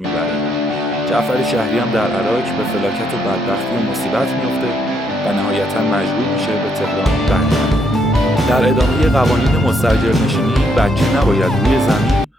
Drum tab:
CC |----------------|----------------|----------------|----------------|
HH |----------------|----------------|----------------|----------------|
SD |----------------|----------------|----------------|----------------|
BD |----------------|----------------|----------------|----------------|

CC |x---------------|----------------|----------------|
HH |--o-o-o-o-o-o-o-|o-o-o-o-o-o-o-o-|o-o-o-o-o-o-o-o-|
SD |---oo-------o---|---oo-------o---|----o-------o---|
BD |o-o---o---o-----|o-o---o---o-----|o-o---o---o---o-|